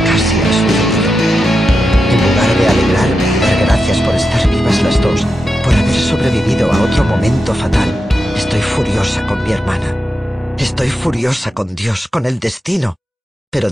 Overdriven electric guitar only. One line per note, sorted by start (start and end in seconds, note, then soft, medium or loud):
0.00 0.18 A2 loud
0.00 0.18 E3 loud
0.00 0.19 A3 loud
0.19 0.43 A2 medium
0.19 0.44 E3 loud
0.19 0.44 A3 medium
0.45 0.69 A2 medium
0.45 0.69 E3 medium
0.45 0.69 A3 loud
0.70 1.18 A2 loud
0.70 1.20 E3 loud
0.70 1.20 A3 loud
1.20 1.44 A2 medium
1.20 1.44 E3 loud
1.20 1.44 A3 medium
1.45 1.67 A2 medium
1.45 1.68 E3 medium
1.45 1.68 A3 medium
1.68 2.18 B1 medium
1.68 2.19 F#2 loud
1.68 2.19 B2 loud
2.19 2.42 B1 medium
2.19 2.42 F#2 medium
2.19 2.43 B2 medium
2.43 2.67 B1 medium
2.43 2.68 F#2 medium
2.43 2.69 B2 loud
2.69 3.17 B1 loud
2.69 3.17 F#2 loud
2.69 3.18 B2 loud
3.18 3.42 B1 medium
3.18 3.43 F#2 loud
3.18 3.43 B2 loud
3.43 3.67 B1 medium
3.43 3.67 F#2 loud
3.43 3.68 B2 medium